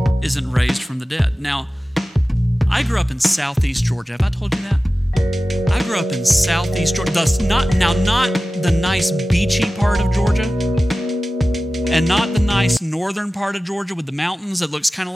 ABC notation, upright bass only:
X:1
M:4/4
L:1/16
Q:"Swing 16ths" 1/4=94
K:C#mix
V:1 name="Upright bass" clef=bass
B,,,3 z4 C,,4- C,, z2 A,,,2 | B,,,3 z4 A,,, z2 B,,,2 z2 E,,,2 | F,,,3 z4 G,,,4- G,,, z2 E,,,2 | F,,,3 z4 F,,, z2 G,,,2 z2 A,,,2 |
B,,,3 z4 C,,4- C,, z2 A,,,2 |]